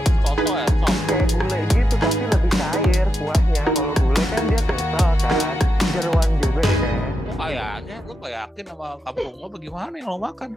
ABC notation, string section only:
X:1
M:4/4
L:1/8
Q:"Swing 16ths" 1/4=146
K:G#m
V:1 name="String section"
[G,,D,B,G]8- | [G,,D,B,G]8 | [D,,D,A,F]8- | [D,,D,A,F]8 |
[G,GBd] z6 z |]